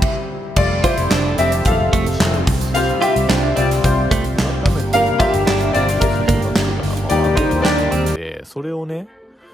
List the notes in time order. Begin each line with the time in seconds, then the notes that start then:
Already playing: G3 C4 E4 G4 E5
0.02 kick, crash
0.56 F1 F3 G3 A3 C4 F4 G4 A4 D5, kick, crash
0.84 E4 F4 C5, kick, closed hi-hat
0.98 F1, closed hi-hat
1.11 F1 D4, snare, clap
1.38 F1 C4 G4 E5, closed hi-hat
1.52 closed hi-hat
1.65 F1 A4 F5, kick, closed hi-hat
1.93 F1 A3, kick, closed hi-hat
2.06 closed hi-hat
2.20 F1, snare, clap
2.34 closed hi-hat
2.47 C2 C3 F4, kick, open hi-hat
2.61 closed hi-hat
2.74 G3 C4 F4 C5 F5, closed hi-hat
2.89 closed hi-hat
3.01 F4 G4 E5, closed hi-hat
3.16 C2, closed hi-hat
3.29 C2 D4, snare, clap
3.56 C2 G3 C4 F4 D5, closed hi-hat
3.71 snare, closed hi-hat
3.84 C2 F4 C5, kick, closed hi-hat
4.11 C2 A3, kick, closed hi-hat
4.24 closed hi-hat
4.38 C2, snare, clap
4.66 G1 A#3 D4, kick, open hi-hat
4.80 closed hi-hat
4.93 G3 A#3 D4 A#4 F5, closed hi-hat
5.06 closed hi-hat
5.20 F4 G4 E5, kick, closed hi-hat
5.34 G1, closed hi-hat
5.47 G1 D4, snare, clap
5.61 closed hi-hat
5.73 G1 C4 F4 D5, closed hi-hat
5.88 snare, closed hi-hat
6.00 G1 D4 A#4, kick, closed hi-hat
6.15 closed hi-hat
6.28 G1 A#3, kick, closed hi-hat
6.42 closed hi-hat
6.56 G1, snare, clap
6.83 G1, open hi-hat
6.97 closed hi-hat
7.09 D#2 D#3 G3 A#3 D#4 G4 A#4 D5, closed hi-hat
7.24 closed hi-hat
7.35 D#4 C5, kick, closed hi-hat
7.51 D#2, closed hi-hat
7.62 D#2 D4 G4 D5, snare, clap
7.78 closed hi-hat
7.91 D#2 C4, closed hi-hat
8.06 snare, closed hi-hat